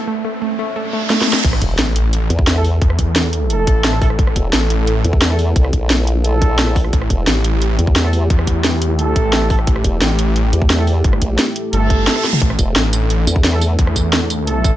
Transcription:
Already playing: riser
0.07 A3
0.25 A3
0.42 A3
0.59 A3
0.76 A3, reverse cymbal
0.93 A3
1.10 A3, snare
1.22 snare
1.27 A3
1.33 snare
1.44 A1 A3 E4 A4, kick, closed hi-hat, crash, impact
1.53 cross-stick
1.62 E1, kick, closed hi-hat
1.79 A1, snare, closed hi-hat
1.96 closed hi-hat
2.13 closed hi-hat
2.30 E2, closed hi-hat
2.39 kick
2.47 snare, closed hi-hat
2.56 A3 E4 A4, cross-stick
2.64 open hi-hat
2.82 E2, kick, closed hi-hat
2.90 cross-stick
2.99 kick, closed hi-hat
3.16 snare, closed hi-hat
3.33 closed hi-hat
3.50 A3 E4 A4, closed hi-hat
3.67 A1, kick, closed hi-hat
3.84 snare, closed hi-hat
3.93 cross-stick
4.02 A3 E4 A4, kick, open hi-hat
4.10 cross-stick
4.19 A1, kick, closed hi-hat
4.27 cross-stick
4.36 E1, kick, closed hi-hat
4.53 A1, snare, closed hi-hat
4.70 closed hi-hat
4.87 closed hi-hat
5.04 E2, closed hi-hat
5.13 kick
5.22 snare, closed hi-hat
5.30 A3 E4 A4, cross-stick
5.39 open hi-hat
5.56 C2, kick, closed hi-hat
5.64 cross-stick
5.73 A#1, kick, closed hi-hat
5.90 snare, closed hi-hat
6.07 closed hi-hat
6.24 A3 E4 A4, closed hi-hat
6.42 kick, closed hi-hat
6.59 snare, closed hi-hat
6.67 cross-stick
6.76 kick, open hi-hat
6.84 cross-stick
6.93 A1 G4, kick, closed hi-hat
7.02 cross-stick
7.10 E1, kick, closed hi-hat
7.27 A1, snare, closed hi-hat
7.44 closed hi-hat
7.62 closed hi-hat
7.79 E2, closed hi-hat
7.87 kick
7.96 snare, closed hi-hat
8.05 A3 E4 A4, cross-stick
8.13 open hi-hat
8.30 E2, kick, closed hi-hat
8.39 cross-stick
8.47 kick, closed hi-hat
8.64 snare, closed hi-hat
8.82 closed hi-hat
8.90 D#2
8.99 A3 E4 A4, closed hi-hat
9.16 A1, kick, closed hi-hat
9.33 snare, closed hi-hat
9.42 cross-stick
9.50 A3 E4 A4, kick, open hi-hat
9.59 cross-stick
9.67 A1, kick, closed hi-hat
9.76 cross-stick
9.84 E1, kick, closed hi-hat
10.02 A1, snare, closed hi-hat
10.19 closed hi-hat
10.36 closed hi-hat
10.53 E2, closed hi-hat
10.62 kick
10.70 snare, closed hi-hat
10.79 A3 E4 A4, cross-stick
10.87 open hi-hat
11.04 G1, kick, closed hi-hat
11.13 cross-stick
11.22 A#1, kick, closed hi-hat
11.39 snare, closed hi-hat
11.56 closed hi-hat
11.73 G1 A3 E4 A4, closed hi-hat, reverse cymbal
11.90 kick, closed hi-hat
12.07 snare, closed hi-hat
12.16 A3 E4 A4, cross-stick
12.24 snare, open hi-hat
12.33 mid tom
12.42 A1 D4 A4, kick, closed hi-hat
12.50 cross-stick
12.59 E1, kick, closed hi-hat, tambourine
12.76 A1, snare, closed hi-hat
12.93 closed hi-hat, tambourine
13.10 closed hi-hat
13.27 E2, closed hi-hat, tambourine
13.36 kick
13.44 snare, closed hi-hat
13.53 A3 E4 A4, cross-stick
13.62 open hi-hat, tambourine
13.79 E2, kick, closed hi-hat
13.87 cross-stick
13.96 kick, closed hi-hat, tambourine
14.13 snare, closed hi-hat
14.30 closed hi-hat, tambourine
14.47 A3 E4 A4, closed hi-hat
14.64 A1, kick, closed hi-hat, tambourine

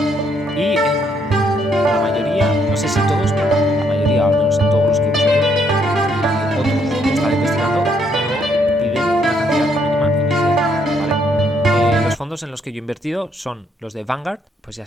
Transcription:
Already playing: D2 G2 D4
0.00 D3
0.19 tabla tin
0.47 D5, tabla na
0.60 D3
0.75 A4, tabla tin
1.03 tabla na
1.20 D2
1.30 G4, tabla tin, tabla ge
1.58 D5
1.72 F4
1.79 G2
1.85 F4, tabla na
1.98 E4
2.14 D5
2.39 D3 D#4, tabla na, tabla ge
2.56 D4
2.68 tabla ge
2.83 F4
2.95 D3 G4, tabla na, tabla ge
3.23 D5, tabla ge
3.37 E4
3.51 D4, tabla tin, tabla ge
3.58 D2
3.79 D5
4.05 D5, tabla tin, tabla ge
4.16 G2
4.32 D5, tabla na
4.59 D5, tabla na, tabla ge
4.76 D3
4.88 tabla te
5.02 tabla ge
5.14 D5, tabla tin, tabla ge
5.27 C5
5.34 D3
5.41 B4, tabla na
5.56 B4
5.69 G4, tabla na, tabla ge
5.82 F4
5.91 D2
5.95 G4
6.08 F4
6.23 E4, tabla na, tabla ge
6.51 G2 D4, tabla te
6.64 C4, tabla ge
6.79 tabla te
6.91 B3, tabla te
7.04 C4, tabla ke
7.09 D3
7.17 D4, tabla te
7.33 tabla tin, tabla ge
7.44 E4
7.58 F4, tabla na
7.68 D3
7.85 G4, tabla tin
7.99 A4
8.14 B4, tabla na
8.26 D2 C5
8.41 D5, tabla te
8.54 tabla te
8.68 tabla ke
8.81 G2, tabla te
8.95 F4, tabla tin
9.23 E4
9.43 D3
9.49 D4, tabla tin
9.76 D5, tabla na
10.00 D3, tabla tin, tabla ge
10.31 F4
10.57 D2 E4, tabla na
10.86 D4
11.11 D5, tabla na, tabla ge
11.17 G2
11.38 D5, tabla ge
11.65 F4, tabla na, tabla ge
11.75 D3
11.92 E4, tabla ge

